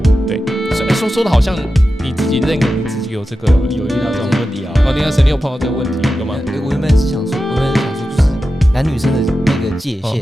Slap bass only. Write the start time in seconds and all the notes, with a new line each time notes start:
0.71 A1
1.33 C2
1.57 A1
2.00 E2
2.42 A1
2.85 A2
3.47 C2
4.14 G2
4.75 E2
4.99 C2
5.18 C3
5.61 C2
5.85 E2
6.47 G2
6.71 C2
7.56 F1
8.18 A1
8.42 F1
8.85 D2
9.28 F1
9.47 F2
9.71 F2